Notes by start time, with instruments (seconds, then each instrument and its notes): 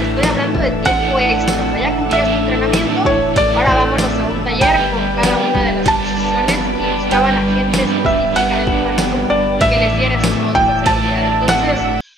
Already playing: sub bass A1, overdriven electric guitar A2 D3 E3 A3 E4, clean electric guitar A2 E3 A3 E4, string machine A3 D4 A4 E5, felt piano E5
0.23 clean electric guitar A3, snare, ride, tambourine
0.55 sub bass E1, clean electric guitar E3, kick
0.83 sub bass A1, overdriven electric guitar A2 D3, clean electric guitar A3, felt piano F#5, kick, ride
0.87 overdriven electric guitar E3 A3 E4
1.17 clean electric guitar E4
1.48 clean electric guitar A3, snare, ride, tambourine
1.79 sub bass G1, clean electric guitar E4
2.10 sub bass A1, overdriven electric guitar A2 D3 E3 A3 E4, clean electric guitar A2, felt piano E5, ride
2.42 clean electric guitar E3
2.72 overdriven electric guitar D3 E3 A3, clean electric guitar A3, snare, ride, tambourine
2.77 overdriven electric guitar E4
3.05 sub bass E1, clean electric guitar E3, felt piano C#5, kick
3.34 sub bass A1, overdriven electric guitar A2 D3 E3, clean electric guitar A3, felt piano D5, kick, ride
3.40 overdriven electric guitar A3 E4
3.67 clean electric guitar E4, kick
3.98 clean electric guitar A3, snare, ride, tambourine
4.30 sub bass F#1, clean electric guitar E4
4.59 sub bass G1, overdriven electric guitar G2 D3 G3 B3 D4, string machine G3 G4 B4 D5, felt piano G5, kick, ride
4.92 clean electric guitar G3
5.22 overdriven electric guitar D3 G3 B3, clean electric guitar B3, snare, ride, tambourine
5.27 overdriven electric guitar D4
5.54 sub bass D1, clean electric guitar G3, kick
5.85 sub bass G1, overdriven electric guitar G2 D3 G3 B3 D4, clean electric guitar B3, felt piano A5, kick, ride
6.16 clean electric guitar D4
6.48 clean electric guitar B3, snare, ride, tambourine
6.78 sub bass F#1, overdriven electric guitar B3 D4, clean electric guitar D4
6.83 overdriven electric guitar G3
7.10 sub bass G1, overdriven electric guitar G2 D3 G3 B3 D4, clean electric guitar G2, felt piano G5, ride
7.42 clean electric guitar G3
7.72 overdriven electric guitar D3 G3 B3, clean electric guitar B3, snare, ride, tambourine
7.77 overdriven electric guitar D4
8.04 sub bass D1, clean electric guitar G3, felt piano E5, kick
8.34 sub bass G1, overdriven electric guitar G2 D3, clean electric guitar B3, felt piano F#5, ride
8.38 overdriven electric guitar G3 B3 D4
8.67 clean electric guitar D4, kick
8.98 clean electric guitar B3, snare, ride, tambourine
9.30 sub bass G1, clean electric guitar D4, felt piano D5
9.59 sub bass A1, overdriven electric guitar A2 D3, clean electric guitar A2, string machine A3 A4 E5, felt piano E5, kick, ride
9.63 overdriven electric guitar E3 A3 D4
9.92 clean electric guitar E3
10.23 clean electric guitar A3, snare, ride, tambourine
10.55 sub bass E1, clean electric guitar E3, felt piano G5, kick
10.83 sub bass A1, overdriven electric guitar A2 D3, clean electric guitar A3, felt piano A5, kick, ride
10.88 overdriven electric guitar E3 A3 D4
11.18 clean electric guitar D4
11.48 clean electric guitar A3, felt piano F#5, snare, ride, tambourine
11.80 sub bass G1, clean electric guitar D4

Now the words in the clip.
Estoy hablando de tiempo extra. O sea, ya cumplías tu entrenamiento, ahora vámonos a un taller con cada una de las posiciones y buscaban a gente específica dentro del club que les diera esos módulos de habilidad. Entonces,